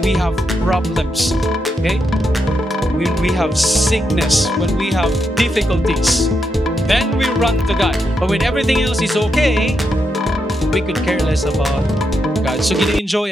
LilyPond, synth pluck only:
\new Staff \with { instrumentName = "Synth pluck" } { \time 4/4 \key c \major \tempo 4 = 129 a'16 e16 r16 a'16 a16 a'16 r16 e16 a'16 r16 b16 e'16 a16 r16 a'16 e16 | r16 a'16 a16 a'16 r16 ees16 a'16 r16 b16 ees'16 a16 r16 a'16 ees16 r16 a'16 | a16 a'16 r16 ees16 a'16 r16 b16 ees'16 a16 r16 ees'16 a'16 r16 a16 a'16 ees'16 | r16 e16 a'16 r16 b16 e'16 a16 r16 a'16 e16 r16 a'16 a16 a'16 r16 e16 |
a'16 r16 b16 e'16 a16 r16 a'16 e16 r16 a'16 a16 a'16 r16 e16 a'16 r16 | b16 ees'16 a16 r16 a'16 ees16 r16 a'16 a16 a'16 r16 ees16 a'16 r16 b16 ees'16 | a16 r16 a'16 ees16 r16 a'16 a16 a'16 r16 ees16 a16 a16 a16 a'16 ees'16 ees'16 | }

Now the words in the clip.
we have problems. Okay? When we have sickness, when we have difficulties. Then we run to God. But when everything else is okay, we could care less about God. So gina-enjoy